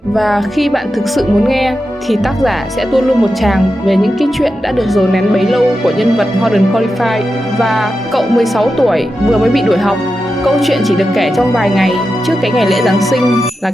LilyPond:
<<
  \new Staff \with { instrumentName = "Violin section" } { \time 6/8 \key b \minor \tempo 4. = 54 d''2. | e''2~ e''8. r16 | d''4 fis''8 e''4 d''8 | g''2~ g''8 r8 |
fis''4 ais''8 g''4 fis''8 | b''4. b''4 d'''8 | }
  \new Staff \with { instrumentName = "Violin section" } { \time 6/8 \key b \minor << { b16 d'16 fis'16 d'16 b16 d'16 fis'16 d'16 b16 d'16 fis'16 d'16 | ais16 cis'16 e'16 fis'16 e'16 cis'16 ais16 cis'16 e'16 fis'16 e'16 cis'16 | d''2. | e''4. b'4. |
cis''4. cis''4. | b'4. d''4. | } \\ { r2. | r2. | fis'4. b4.~ | b4. b4. |
fis'2. | d'8 e'8 fis'8 fis'4. | } >> }
  \new Staff \with { instrumentName = "Viola section" } { \time 6/8 \key b \minor << { r2. | r2. | d'2. | b8 cis'8 d'8 e'8 e'8 b8 |
cis'4. cis'4. | d'4. d'4. | } \\ { b2. | ais2~ ais8. r16 | fis4. g4.~ | g2. |
fis2. | fis4. fis4. | } >> }
  \new Staff \with { instrumentName = "Cello section" } { \clef bass \time 6/8 \key b \minor fis,4. fis,4. | fis,4. cis,4. | b,2.~ | b,2. |
ais,2. | b,2. | }
  \new Staff \with { instrumentName = "Double bass section" } { \clef bass \time 6/8 \key b \minor fis,,4. fis,,4. | fis,,4. cis,4. | b,,4 r2 | r2. |
ais,,4 r2 | b,,4 r2 | }
>>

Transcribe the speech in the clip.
Và khi bạn thực sự muốn nghe thì tác giả sẽ tuôn luôn một tràng về những cái chuyện đã được dồn nén bấy lâu của nhân vật Holden Qualified và cậu 16 tuổi vừa mới bị đuổi học câu chuyện chỉ được kể trong vài ngày trước cái ngày lễ Giáng sinh là